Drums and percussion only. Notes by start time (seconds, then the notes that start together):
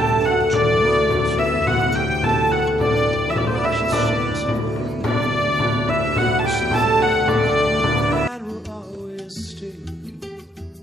0.26 frame drum
0.53 frame drum
1.10 frame drum
1.39 frame drum
1.67 frame drum
2.23 frame drum
2.52 frame drum
2.81 frame drum
3.36 frame drum
3.65 frame drum
3.92 frame drum
4.49 frame drum
4.76 frame drum
5.04 frame drum
5.60 frame drum
5.88 frame drum
6.16 frame drum
6.71 frame drum
7.00 frame drum
7.28 frame drum
7.84 frame drum
8.11 frame drum